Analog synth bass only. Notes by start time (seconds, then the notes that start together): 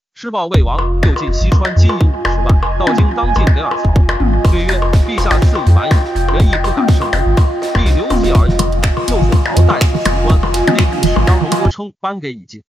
0.54 F1
1.27 F1
1.41 G#1
1.76 F2
2.25 F1
3.23 F1
3.36 G#1
3.85 F1
4.20 G#1
4.45 F1
5.18 F1
5.31 G#1
5.66 F2
6.15 F1
7.13 F1
7.26 G#1
7.75 F1
7.86 C2
8.10 D#1
8.24 D#1
8.35 F1
9.08 F1
9.21 G#1
9.57 F2
10.05 F1
11.03 F1
11.16 G#1
11.65 F1